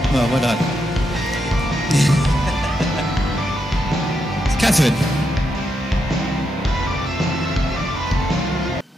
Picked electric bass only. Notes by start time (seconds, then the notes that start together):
0.05 A#1
0.41 A#1
0.60 A#1
0.96 A#1
1.15 A#1
1.70 A#1
2.08 A#1
2.25 G1
2.63 G1
2.81 G1
3.17 G2
3.35 G1
3.72 G1
3.90 D2
4.28 G1
4.46 C2
4.82 C2
5.01 C2
5.37 C2
5.56 C2
6.11 C2
6.47 G2
6.65 F1
7.01 F1
7.20 F1
7.56 F2
7.75 F1
8.12 F1
8.31 C2
8.67 F1